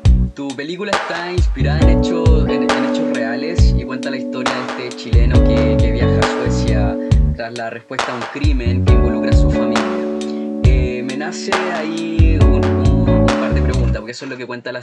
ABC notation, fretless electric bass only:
X:1
M:4/4
L:1/16
Q:1/4=68
K:D
V:1 name="Fretless electric bass" clef=bass
B,,, z6 D,, B,,, z B,,, z4 z | B,,, z6 D,,3 A,,, F,,, z B,,, B,,, z | D,, z6 F,, D,, z D,, z4 z | D,, z6 F,,3 A,,, A,,, z D,, B,,, z |]